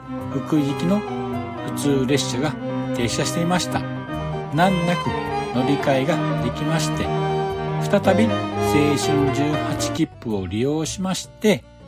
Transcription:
<<
  \new Staff \with { instrumentName = "Violin" } { \time 4/4 \key c \minor \tempo 4 = 120 c''8 ees''8 aes''4 g''8 f''8 ees''8 d''8 | c''8 bes'8 c''4 ees''4. r8 | ees''8 g''8 c'''4 bes''8 aes''8 g''8 f''8 | ees''8 d''8 ees''4 g''4. r8 |
\key f \dorian c''8 ees''8 aes''4 g''8 f''8 ees''8 d''8 | }
  \new Staff \with { instrumentName = "Viola" } { \time 4/4 \key c \minor c'8 ees'8 aes'4 g'8 f'8 ees'8 d'8 | c'8 bes8 c'4 ees'4. r8 | ees'8 g'8 c''4 bes'8 aes'8 g'8 f'8 | ees'8 d'8 ees'4 g'4. r8 |
\key f \dorian c'8 ees'8 aes'4 g'8 f'8 ees'8 d'8 | }
  \new Staff \with { instrumentName = "Violin" } { \time 4/4 \key c \minor c'16 g16 c'16 g16 c'16 g16 c'16 g16 b16 g16 b16 g16 b16 g16 b16 g16 | c'16 g16 c'16 g16 c'16 g16 c'16 g16 c'16 g16 c'16 g16 c'16 g16 c'16 g16 | bes16 g16 bes16 g16 bes16 g16 bes16 g16 bes16 aes16 bes16 aes16 bes16 aes16 bes16 aes16 | bes16 g16 bes16 g16 bes16 g16 bes16 g16 bes16 g16 bes16 g16 bes16 g16 bes16 g16 |
\key f \dorian f'16 ees'16 f'16 ees'16 f'16 ees'16 f'16 ees'16 f'16 d'16 f'16 d'16 f'16 d'16 f'16 d'16 | }
  \new Staff \with { instrumentName = "Cello" } { \clef bass \time 4/4 \key c \minor c4 c4 b,4 b,4 | c4 c4 c4 c4 | ees4 ees4 d4 d4 | ees4 ees4 ees4 ees4 |
\key f \dorian aes,4 aes,4 bes,4 bes,4 | }
>>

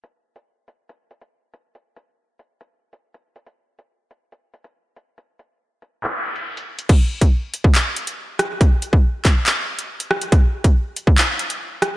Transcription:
\new DrumStaff \with { instrumentName = "Drums" } \drummode { \time 4/4 \tempo 4 = 140 hh8. hh16 r8 hh8 hh8 hh16 hh16 r8 hh8 | hh8 hh8 r8 hh8 hh8. hh16 r16 hh8 hh16 | hh8. hh16 r8 hh8 hh8 hh16 hh16 r8 hh8 | hh8 hh8 r8 hh8 <hc hh>8. hh16 r16 hh8 hh16 |
<cymc hh bd>8. <hh bd>16 r8 hh16 bd16 <hc hh>8 hh16 hh16 r8 <hh ss>8 | <hh bd>8 hh16 bd16 r8 <hc hh bd>8 <hc hh>8. hh16 r16 hh16 ss16 hh16 | <hh bd>8. <hh bd>16 r8 hh16 bd16 <hc hh>8 hh16 hh16 r8 <hh ss>8 | }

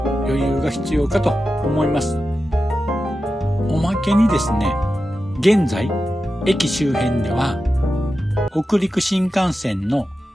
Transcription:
<<
  \new Staff \with { instrumentName = "Upright piano" } { \time 4/4 \key ees \major \tempo 4 = 169 <aes' des'' f'' aes''>8 <ees' ees''>8 <f' bes' des'' f''>4. r8 <f' bes' des'' f''>8 <g' des'' ees'' g''>8 | <aes' ees'' f'' aes''>8 <ees' aes' c'' ees''>8 <f' aes' c'' f''>4. r8 <aes' ees'' f'' aes''>8 <bes' bes''>8 | <c'' f'' aes'' c'''>8 <g' g''>8 <aes' d'' f'' aes''>4. r8 <c'' c'''>8 <d'' aes'' b'' d'''>8 | <ees'' bes'' c''' ees'''>8 <bes' f'' g'' bes''>8 <c'' f'' g'' c'''>4. r4 <g' g''>8~ |
<g' g''>8 <f' aes' c'' f''>4. r4. <g' d'' ees'' g''>8~ | <g' d'' ees'' g''>8 <f' bes' d'' f''>4. r4. <aes' ces'' ees'' aes''>8 | }
  \new Staff \with { instrumentName = "Upright piano" } { \clef bass \time 4/4 \key ees \major <des aes c'>4. r8 <f g des'>8 r4. | r8 <f bes c'>4. r2 | <f aes c'>8 r4. <f aes b>8 r4. | <ees f bes d'>1 |
<g aes ees'>8 r4. <aes c' d'>2 | <f g d'>4. r8 <ees f bes d'>8 r4. | }
  \new Staff \with { instrumentName = "Upright bass" } { \clef bass \time 4/4 \key ees \major bes,,4. ees,4 bes,,8 aes,,4~ | aes,,4. ees,4. d,4~ | d,4. g,,4 b,,8 c,4~ | c,4. g,4. f,4~ |
f,4. bes,,4. ees,4~ | ees,4. c,4. aes,,4 | }
>>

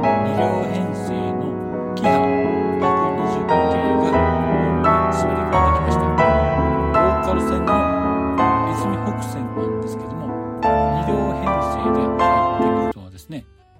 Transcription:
\new Staff \with { instrumentName = "Grand piano" } { \time 3/4 \key gis \minor \tempo 4 = 83 << { <gis' cis'' e'' gis''>8 <fis' b' dis'' fis''>2 r8 | <gis' cis'' e'' gis''>4 <cis'' fis'' a'' cis'''>4 <ais' ees'' g'' ais''>4 | <b' e'' g'' b''>4 <e'' a'' cis''' e'''>4 <cis'' fis'' ais'' cis'''>4 | \key d \mixolydian <b' e'' g'' b''>4 <e'' a'' c''' e'''>4 <dis'' aes'' b'' dis'''>4 |
<c'' fis'' a'' c'''>2 r4 | <a' d'' f'' a''>4 <d'' g'' b'' d'''>4 <c'' f'' a'' c'''>4 | } \\ { gis,8 <fis b dis'>4 <fis b dis' fis'>4 <fis b dis' fis'>8 | fis,8 <fis a e' fis'>4 <fis a e' fis'>8 f,8 <aes c' ees' g'>8 | e,8 <e g d' fis'>4 <e g d' fis'>8 dis,8 <eis ais dis' fis'>8 | d,8 <a c' e' fis'>4 <a c' e' fis'>8 fis,8 <a cis' fis' a'>8 |
a,8 <a b e' a'>4 <a b e' a'>4 <a b e' a'>8 | d,8 <a c' f' a'>4 <a c' f' a'>4 <a c' f' a'>8 | } >> }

